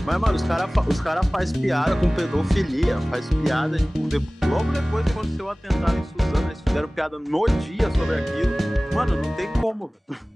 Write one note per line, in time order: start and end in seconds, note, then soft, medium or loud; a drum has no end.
0.11 0.24 D#2 medium
0.11 snare soft
0.11 ride medium
0.26 0.52 D#2 medium
0.26 1.27 A#2 medium
0.26 1.27 D#3 medium
0.26 1.27 G#3 medium
0.26 1.27 C#4 medium
0.26 1.28 F#4 medium
0.26 kick loud
0.26 hi-hat pedal medium
0.26 ride medium
0.43 snare soft
0.58 hi-hat pedal medium
0.58 ride medium
0.75 1.01 A#1 medium
0.75 kick medium
0.75 ride medium
0.75 high conga medium
0.90 snare loud
0.90 hi-hat pedal medium
0.90 ride medium
0.90 low conga medium
1.22 kick medium
1.22 snare soft
1.22 hi-hat pedal medium
1.22 ride medium
1.22 low conga medium
1.39 1.51 D#2 medium
1.39 snare soft
1.39 high conga medium
1.54 1.81 C3 loud
1.54 hi-hat pedal medium
1.54 ride medium
1.86 2.13 A#1 medium
1.86 2.63 A#2 medium
1.86 2.63 D#3 medium
1.86 2.63 G#3 medium
1.86 2.63 C#4 medium
1.86 2.63 D#4 medium
1.86 snare soft
1.86 hi-hat pedal medium
1.86 ride medium
1.86 high conga medium
1.86 low conga medium
2.03 kick medium
2.03 ride medium
2.19 hi-hat pedal medium
2.19 ride medium
2.35 2.47 F#2 medium
2.51 2.64 D#2 medium
2.51 kick medium
2.51 snare loud
2.51 hi-hat pedal medium
2.51 ride medium
2.51 low conga medium
2.68 muted fingered electric bass stroke soft
2.68 snare soft
2.83 3.09 D#2 medium
2.83 3.84 A#2 medium
2.83 3.84 D#3 medium
2.83 3.84 G#3 medium
2.83 3.84 C#4 medium
2.83 3.84 F4 medium
2.83 kick loud
2.83 hi-hat pedal medium
2.83 ride medium
3.00 snare soft
3.15 hi-hat pedal medium
3.15 ride medium
3.31 3.83 D#3 medium
3.31 kick medium
3.31 ride medium
3.46 snare loud
3.46 hi-hat pedal medium
3.46 ride medium
3.46 low conga medium
3.78 kick medium
3.78 snare soft
3.78 hi-hat pedal medium
3.78 ride medium
3.78 low conga medium
3.95 4.08 D#3 medium
3.95 ride soft
3.95 high conga medium
4.11 4.24 C#2 medium
4.11 hi-hat pedal medium
4.11 ride medium
4.28 muted fingered electric bass stroke soft
4.42 5.08 D#2 medium
4.42 5.18 A#2 medium
4.42 5.18 D#3 medium
4.42 5.19 G#3 medium
4.42 5.19 C#4 medium
4.42 5.19 F#4 medium
4.42 hi-hat pedal medium
4.42 ride medium
4.42 high conga medium
4.42 low conga medium
4.59 ride medium
4.75 hi-hat pedal medium
4.75 ride medium
5.07 kick medium
5.07 snare loud
5.07 hi-hat pedal medium
5.07 ride medium
5.07 low conga medium
5.23 5.36 D#2 medium
5.23 snare soft
5.23 ride medium
5.70 5.83 D#2 medium
5.70 5.81 D#3 medium
5.70 5.81 F#3 medium
5.70 5.81 A#3 medium
5.70 kick loud
5.70 snare medium
5.70 low conga medium
5.87 5.99 D#2 medium
5.87 5.97 D#3 medium
5.87 5.97 F#3 medium
5.87 5.97 A#3 medium
5.87 kick loud
5.87 snare loud
5.87 low conga medium
6.19 6.31 D#2 medium
6.19 6.29 D#3 medium
6.19 6.29 F#3 medium
6.19 6.29 A#3 medium
6.19 kick medium
6.19 snare medium
6.19 low conga medium
6.34 6.47 D#2 medium
6.34 6.46 D#3 medium
6.34 6.46 F#3 medium
6.34 6.46 A#3 medium
6.34 kick medium
6.34 snare medium
6.34 low conga medium
6.67 6.79 D#2 medium
6.67 6.78 D#3 medium
6.67 6.77 F#3 medium
6.67 6.78 A#3 medium
6.67 kick medium
6.67 snare medium
6.67 low conga medium
7.48 7.59 D#2 medium
7.48 7.58 D#3 medium
7.48 7.58 F#3 medium
7.48 7.58 A#3 medium
7.48 kick medium
7.48 snare medium
7.48 low conga medium
7.79 7.91 D#2 medium
7.79 7.89 D#3 medium
7.79 7.89 F#3 medium
7.79 7.89 A#3 medium
7.79 kick medium
7.79 snare medium
7.79 low conga medium
7.95 8.21 D#2 medium
7.95 8.96 A#2 medium
7.95 9.24 C#3 medium
7.95 8.96 D#3 soft
7.95 8.96 G#3 medium
7.95 8.96 C#4 soft
7.95 8.96 F4 medium
7.95 9.25 C#5 medium
7.95 kick loud
7.95 crash medium
7.95 low conga medium
8.27 hi-hat pedal medium
8.27 ride medium
8.27 low conga medium
8.44 kick medium
8.44 ride medium
8.44 high conga medium
8.59 8.73 G#2 medium
8.59 snare medium
8.59 hi-hat pedal medium
8.59 ride medium
8.76 kick medium
8.91 9.31 D#2 medium
8.91 hi-hat pedal medium
8.91 ride medium
8.91 low conga medium
9.08 kick medium
9.08 ride medium
9.22 9.63 D#3 medium
9.22 9.63 D#5 medium
9.22 hi-hat pedal medium
9.22 ride medium
9.41 muted fingered electric bass stroke soft
9.41 snare soft
9.55 9.63 D#2 medium
9.55 9.63 A#2 medium
9.55 9.63 D#3 medium
9.55 9.63 G#3 medium
9.55 9.63 C#4 medium
9.55 9.63 F4 medium
9.55 kick medium
9.55 hi-hat pedal medium
9.55 ride medium
9.55 high conga medium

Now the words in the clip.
Mas, mano, os caras os cara faz piada com pedofilia, faz piada, tipo, de- logo depois que aconteceu o atentado em Suzano, eles fizeram piada no dia sobre aquilo. Mano, não tem como, velho.